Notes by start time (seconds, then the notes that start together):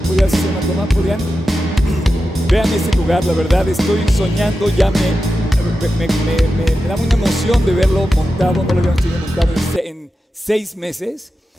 0.04 E2, closed hi-hat
0.19 kick
0.33 E2, snare, closed hi-hat, tambourine
0.62 E2, closed hi-hat
0.91 E2, kick, closed hi-hat
1.19 E2, closed hi-hat
1.48 E2, snare, closed hi-hat, tambourine
1.77 D2, kick, closed hi-hat
2.06 E2, kick, closed hi-hat
2.35 E2, closed hi-hat
2.50 kick
2.64 E2, snare, closed hi-hat, tambourine
2.93 E2, kick, closed hi-hat
3.22 E2, closed hi-hat
3.50 E2, kick, closed hi-hat
3.79 E2, snare, closed hi-hat, tambourine
4.08 A1, kick, crash
4.37 closed hi-hat
4.66 A1, closed hi-hat
4.80 kick
4.95 A1, snare, closed hi-hat, tambourine
5.23 A1, closed hi-hat
5.52 A1, kick, closed hi-hat
5.81 A1, closed hi-hat
6.09 A1, snare, closed hi-hat, tambourine
6.38 F#1, kick, closed hi-hat
6.67 E1, kick, closed hi-hat
6.96 E1, closed hi-hat
7.11 kick
7.25 E1, snare, closed hi-hat, tambourine
7.54 E1, kick, closed hi-hat
7.83 E1, kick, closed hi-hat
8.12 E1, kick, closed hi-hat
8.41 E1, high tom
8.55 mid tom
8.69 F#1, mid tom
8.84 floor tom
8.98 E1, kick, crash
9.27 E1, closed hi-hat
9.42 kick
9.56 E1, snare, closed hi-hat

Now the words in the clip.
Podrías hacer una toma, podrían, vean este lugar, la verdad, estoy soñando, ya me, me, da una emoción de verlo montado, no lo habíamos tenido montado en, seis meses.